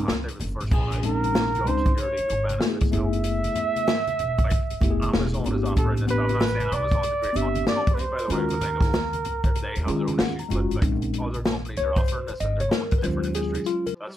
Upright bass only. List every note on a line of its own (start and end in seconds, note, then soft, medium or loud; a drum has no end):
0.09 0.26 C#2 loud
0.41 0.57 F#1 medium
0.61 0.70 G#1 medium
0.72 1.67 A#1 loud
1.67 1.93 C#2 medium
2.19 muted upright bass stroke soft
2.30 2.56 G#1 medium
2.93 3.45 F#1 loud
4.20 4.46 E1 medium
4.71 muted upright bass stroke soft
4.82 5.08 F#1 medium
5.14 5.40 E1 loud
5.46 5.72 G#1 medium
5.77 6.68 A1 loud
6.72 6.98 C2 medium
7.24 muted upright bass stroke medium
7.35 7.61 G1 medium
8.30 9.25 D#2 loud
9.25 9.51 C#2 medium
9.77 9.86 D#2 medium
9.88 10.14 D#3 medium
10.20 10.36 D#2 medium
10.51 10.68 F#1 loud
10.71 10.80 G#1 medium
10.82 11.73 A#1 loud
11.78 12.04 C#2 medium
12.29 muted upright bass stroke soft
12.41 12.67 G#1 medium
13.04 13.56 D#2 loud